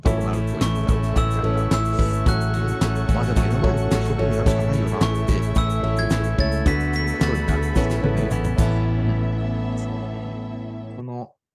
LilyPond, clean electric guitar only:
\new Staff \with { instrumentName = "Clean electric guitar" } { \time 4/4 \key a \major \tempo 4 = 109 <a, e a cis' e'>8 <a cis' e'>8 <e a cis' e'>8 <a cis' e'>8 <a, e a cis' e'>8 <a cis' e'>8 <e a cis' e'>8 <a cis' e'>8 | <a, fis a cis' fis'>8 <a cis' fis'>8 <fis a cis' fis'>8 <a cis' fis'>8 <a, fis a cis' fis'>8 <a cis' fis'>8 <fis a cis' fis'>8 <a cis' fis'>8 | <a, e a cis' e'>8 <a cis' e'>8 <e a cis' e'>8 <a cis' e'>8 <a, e a cis' e'>8 <a cis' e'>8 <e a cis' e'>8 <a cis' e'>8 | <d a b fis'>8 <a b fis'>8 <d a b fis'>8 <a b fis'>8 <a, e b cis' e'>8 <b cis' e'>8 <e b cis' e'>8 <a, e b cis' e'>8~ |
<a, e b cis' e'>1 | }